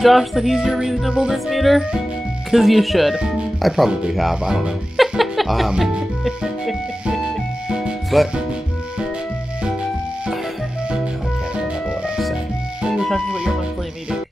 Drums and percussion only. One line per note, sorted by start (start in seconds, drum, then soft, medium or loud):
0.00 high conga medium
0.00 short guiro medium
0.17 short guiro medium
0.32 high conga soft
0.32 long guiro medium
0.64 high conga medium
0.64 short guiro medium
0.81 short guiro medium
0.97 high conga soft
0.97 long guiro medium
1.29 high conga medium
1.29 short guiro medium
1.45 short guiro medium
1.61 high conga soft
1.61 long guiro medium
1.93 high conga medium
1.93 short guiro medium
2.09 short guiro medium
2.25 high conga soft
2.25 long guiro medium
2.57 high conga medium
2.57 short guiro medium
2.73 short guiro medium
2.89 high conga soft
2.89 long guiro medium
3.21 high conga medium
3.21 short guiro medium
3.38 short guiro medium
3.53 high conga soft
3.53 long guiro medium
3.85 high conga medium
3.85 short guiro medium
4.02 short guiro medium
4.17 high conga soft
4.17 long guiro medium
4.49 high conga medium
4.49 short guiro medium
4.65 short guiro medium
4.81 high conga soft
4.81 long guiro medium
5.13 high conga medium
5.13 short guiro medium
5.29 short guiro medium
5.45 high conga soft
5.45 long guiro medium
5.77 high conga medium
5.77 short guiro medium
5.94 short guiro medium
6.09 high conga soft
6.09 long guiro medium
6.42 high conga medium
6.42 short guiro medium
6.58 short guiro medium
6.73 high conga soft
6.73 long guiro medium
7.05 high conga medium
7.05 short guiro medium
7.22 short guiro medium
7.37 high conga soft
7.37 long guiro medium
7.69 high conga medium
7.69 short guiro medium
7.85 high conga medium
7.85 short guiro medium
8.02 long guiro medium
8.18 low conga medium
8.33 low conga medium
8.33 short guiro medium
8.49 low conga medium
8.49 short guiro medium
8.65 high conga soft
8.65 long guiro medium
8.98 high conga medium
8.98 short guiro medium
9.14 short guiro medium
9.30 high conga soft
9.30 long guiro medium
9.62 high conga medium
9.62 short guiro medium
9.78 short guiro medium
9.94 high conga soft
9.94 long guiro medium
10.26 high conga medium
10.26 short guiro medium
10.42 short guiro medium
10.58 high conga soft
10.58 long guiro medium
10.90 high conga medium
10.90 short guiro medium
11.06 short guiro medium
11.22 high conga soft
11.22 long guiro medium
11.54 high conga medium
11.54 short guiro medium
11.70 short guiro medium
11.86 high conga soft
11.86 long guiro medium
12.18 high conga medium
12.18 short guiro medium
12.34 short guiro medium
12.50 high conga soft
12.50 long guiro medium
12.82 high conga medium
12.82 short guiro medium
12.97 short guiro medium
13.14 high conga soft
13.14 long guiro medium
13.46 high conga medium
13.46 short guiro medium
13.62 short guiro medium
13.78 high conga soft
13.78 long guiro medium
14.10 high conga medium
14.10 short guiro medium